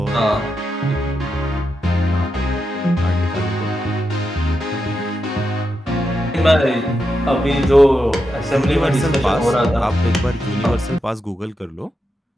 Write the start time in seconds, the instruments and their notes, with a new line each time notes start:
Already playing: analog synth bass C#2
0.06 analog polysynth G#3 C#4 D#4 G#4
0.32 analog synth bass G#1
0.57 analog polysynth G#3 C#4 D#4 G#4
0.82 analog synth bass C#3
0.95 analog synth bass C#2
1.20 analog polysynth G#3 C#4 D#4 F4
1.33 analog synth bass C#2
1.83 analog synth bass F2, analog polysynth G#3 C4 D#4 F4
2.34 analog synth bass C2, analog polysynth G#3 C4 D#4 G#4
2.84 analog synth bass F3
2.96 analog synth bass F2, analog polysynth G#3 C4 D#4 G#4
3.34 analog synth bass G#2, analog polysynth G#3 C4 D#4 F#4
3.85 analog synth bass G#2
4.10 analog polysynth G#3 C4 D#4 F4
4.36 analog synth bass D#2
4.60 analog polysynth G#3 C4 D#4 G#4
4.86 analog synth bass G#2
4.98 analog synth bass G#2
5.23 analog polysynth G#3 C4 D#4 F#4
5.36 analog synth bass G#2
5.86 analog synth bass A#1, analog polysynth A#3 C4 C#4 F4
6.37 analog synth bass F2, analog polysynth A#3 C4 C#4 F4
6.87 analog synth bass A#2
7.00 analog synth bass A#1, analog polysynth A#3 C4 C#4 F4
7.38 analog synth bass A#1
7.50 analog polysynth A#3 C4 C#4 G#4
7.63 kick
7.88 analog synth bass C#2
8.13 analog polysynth G#3 C#4 D#4 G#4, finger snap, kick
8.39 analog synth bass G#1
8.63 analog polysynth G#3 C#4 D#4 G#4, kick
8.89 analog synth bass C#3
9.01 analog synth bass C#2
9.14 finger snap, kick
9.26 analog polysynth G#3 C#4 D#4 G#4
9.39 analog synth bass C#2
9.65 kick
9.89 analog synth bass F2, analog polysynth G#3 C4 D#4 F4
10.15 finger snap, kick
10.40 analog synth bass C2, analog polysynth G#3 C4 D#4 F4
10.65 kick
10.91 analog synth bass F3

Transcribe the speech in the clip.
हाँ। एक मिनट रुको मैं मैं नाम बोलता हूँ आपको मैं कार्ड निकालने दो। मैं अभी जो असेंबली में यूनिवर्सल डिस्कशन हो रहा था। आप एक बार यूनिवर्सल पास गूगल कर लो।